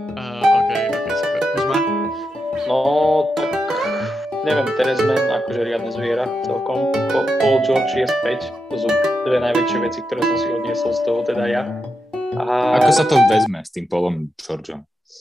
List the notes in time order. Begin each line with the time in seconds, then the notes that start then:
Already playing: G#3
0.09 E2
0.41 G#4 G5
0.58 E2
0.75 E5
0.89 D4 D5
1.06 E2
1.10 B4
1.23 D5
1.42 B4
1.56 E2 G4
1.74 E4
1.87 G#3
2.05 E2
2.35 D4
2.53 E2
2.85 D4
3.02 E2
3.37 E4
3.51 E2 G4
3.70 B4
3.84 G#3 D5
4.00 A2
4.32 G4
4.49 A2 B4
4.67 A4
4.81 G4 B4
4.99 A2 A4
5.16 C#5
5.48 A2
5.79 G3
5.95 A2
6.26 G4
6.44 A2
6.75 C#4
6.94 A2 A4
7.09 B4
7.28 C#5
7.40 A2 E5
7.72 G3 F#5
7.93 E2
8.09 D5
8.23 E4
8.41 E2
8.71 D4
8.89 E2 D5
9.04 G4
9.37 E2
9.55 E4
9.69 G#3
9.85 E2
10.18 D4 E4
10.35 E2
10.67 D4
10.85 E2
11.35 G#2
11.66 A2
11.84 B2
12.13 F#4
12.32 B2
12.62 D#4
12.81 B2 G5
12.96 B4
13.16 G5
13.31 B2 G5